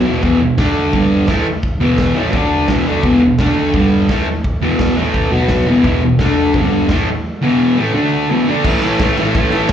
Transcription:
0.05 distorted electric guitar E2 B2 E3, floor tom
0.22 distorted electric guitar E2 B2 E3, kick, floor tom
0.40 distorted electric guitar E2 B2, floor tom
0.58 distorted electric guitar D3 A3 D4, kick, snare, floor tom
0.76 floor tom
0.93 distorted electric guitar G2 D3 G3, kick, floor tom
1.11 floor tom
1.28 distorted electric guitar A2 E3 A3, kick, snare, floor tom
1.46 floor tom
1.63 kick, floor tom
1.80 distorted electric guitar E2 B2 E3, floor tom
1.98 kick, snare, floor tom
2.15 distorted electric guitar A2 E3 A3, floor tom
2.33 distorted electric guitar D3 A3 D4, kick, floor tom
2.50 floor tom
2.68 distorted electric guitar E2 B2 E3, kick, snare, floor tom
2.86 distorted electric guitar D3 A3 D4, floor tom
3.03 distorted electric guitar E2 B2 E3, kick, floor tom
3.21 distorted electric guitar E2 B2, floor tom
3.38 distorted electric guitar D3 A3 D4, kick, snare, floor tom
3.57 floor tom
3.74 distorted electric guitar G2 D3 G3, kick, floor tom
3.92 floor tom
4.09 distorted electric guitar A2 E3 A3, kick, snare, floor tom
4.27 floor tom
4.44 kick, floor tom
4.62 distorted electric guitar E2 B2 E3, floor tom
4.79 kick, snare, floor tom
4.96 distorted electric guitar A2 E3 A3, floor tom
5.14 kick, floor tom
5.31 distorted electric guitar B2 F#3 B3, floor tom
5.48 kick, snare, floor tom
5.67 distorted electric guitar E2 B2 E3, floor tom
5.84 distorted electric guitar E2 B2 E3, kick, floor tom
6.02 distorted electric guitar E2 B2, floor tom
6.19 distorted electric guitar D3 A3 D4, kick, snare, floor tom
6.37 floor tom
6.54 distorted electric guitar G2 D3 G3, kick, floor tom
6.72 floor tom
6.89 distorted electric guitar A2 E3 A3, kick, snare, floor tom
7.07 floor tom
7.42 distorted electric guitar E2 B2 E3
7.77 distorted electric guitar A2 E3 A3
7.93 distorted electric guitar D3 A3 D4
8.29 distorted electric guitar E2 B2 E3
8.47 distorted electric guitar D3 A3 D4
8.64 distorted electric guitar A2 E3 A3, kick, crash
8.82 distorted electric guitar A2 E3 A3, ride
8.99 distorted electric guitar A2 E3 A3, kick, snare, ride
9.17 distorted electric guitar A2 E3 A3, ride
9.35 distorted electric guitar A2 E3 A3, kick, ride
9.52 distorted electric guitar A2 E3 A3, ride
9.69 distorted electric guitar A2 E3, kick, snare, ride

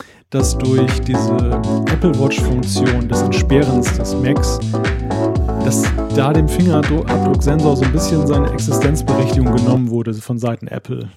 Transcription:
0.39 fingered electric bass A1, reed electric piano B3 C#4 E4 G4, kick, closed hi-hat
0.53 closed hi-hat
0.65 fingered electric bass A2, open hi-hat
0.77 reed electric piano B3 C#4 E4 G4, closed hi-hat
0.89 fingered electric bass A1, kick, clap, closed hi-hat
1.03 closed hi-hat
1.14 fingered electric bass A2, reed electric piano A3 C#4 E4 F#4, open hi-hat
1.27 closed hi-hat
1.39 fingered electric bass A1, kick, closed hi-hat
1.51 reed electric piano A3 C#4 E4 F#4, closed hi-hat
1.64 fingered electric bass A2, open hi-hat
1.77 closed hi-hat
1.88 fingered electric bass A1, kick, clap, closed hi-hat
2.01 reed electric piano A3 C#4 E4 A4, closed hi-hat
2.13 fingered electric bass A2, open hi-hat
2.27 closed hi-hat
2.38 fingered electric bass G1, reed electric piano A3 B3 D4 F#4, kick, closed hi-hat
2.52 closed hi-hat
2.63 fingered electric bass G2, open hi-hat
2.76 reed electric piano A3 B3 D4 F#4, closed hi-hat
2.87 fingered electric bass G1, kick, clap, closed hi-hat
3.01 closed hi-hat
3.12 fingered electric bass G2, reed electric piano G3 B3 D4 F#4, open hi-hat
3.26 closed hi-hat
3.37 fingered electric bass E2, kick, closed hi-hat
3.50 reed electric piano G3 B3 D4 F#4, closed hi-hat
3.62 fingered electric bass E1, open hi-hat
3.76 closed hi-hat
3.87 fingered electric bass E2, kick, clap, closed hi-hat
4.00 reed electric piano G3 B3 D4 G4, closed hi-hat
4.12 fingered electric bass E1, open hi-hat
4.25 closed hi-hat
4.36 fingered electric bass A1, reed electric piano B3 C#4 E4 G4, kick, closed hi-hat
4.50 closed hi-hat
4.61 fingered electric bass A2, open hi-hat
4.74 reed electric piano B3 C#4 E4 G4, closed hi-hat
4.86 fingered electric bass A1, kick, clap, closed hi-hat
4.99 closed hi-hat
5.10 fingered electric bass A2, reed electric piano A3 C#4 E4 F#4, open hi-hat
5.24 closed hi-hat
5.35 fingered electric bass A1, kick, closed hi-hat
5.48 reed electric piano A3 C#4 E4 F#4, closed hi-hat
5.60 fingered electric bass A2, open hi-hat
5.74 closed hi-hat
5.85 fingered electric bass A1, kick, clap, closed hi-hat
5.98 reed electric piano A3 C#4 E4 A4, closed hi-hat
6.10 fingered electric bass A2, open hi-hat
6.23 closed hi-hat
6.34 fingered electric bass G1, reed electric piano A3 B3 D4 F#4, kick, closed hi-hat
6.48 closed hi-hat
6.60 fingered electric bass G2, open hi-hat
6.73 reed electric piano A3 B3 D4 F#4, closed hi-hat
6.84 fingered electric bass G1, kick, clap, closed hi-hat
6.98 closed hi-hat
7.09 fingered electric bass G2, reed electric piano G3 B3 D4 F#4, clap, open hi-hat
7.23 closed hi-hat
7.34 fingered electric bass E2, kick, closed hi-hat
7.47 reed electric piano G3 B3 D4 F#4, closed hi-hat
7.59 fingered electric bass E1, open hi-hat
7.72 closed hi-hat
7.83 fingered electric bass E2, kick, clap, closed hi-hat
7.97 reed electric piano G3 B3 D4 G4, closed hi-hat
8.09 fingered electric bass E1, open hi-hat
8.22 closed hi-hat
8.32 fingered electric bass A1, reed electric piano B3 C#4 E4 G4, kick, closed hi-hat, shaker
8.47 cross-stick, closed hi-hat, shaker
8.58 fingered electric bass A2, open hi-hat, shaker
8.71 reed electric piano B3 C#4 E4 G4, closed hi-hat, shaker
8.83 fingered electric bass A1, kick, clap, closed hi-hat, shaker
8.96 closed hi-hat, shaker
9.07 fingered electric bass A2, reed electric piano A3 C#4 E4 F#4, open hi-hat, shaker
9.21 closed hi-hat, shaker
9.32 fingered electric bass A1, kick, closed hi-hat, shaker
9.45 reed electric piano A3 C#4 E4 F#4, closed hi-hat, shaker
9.57 fingered electric bass A2, open hi-hat, shaker
9.71 closed hi-hat, shaker

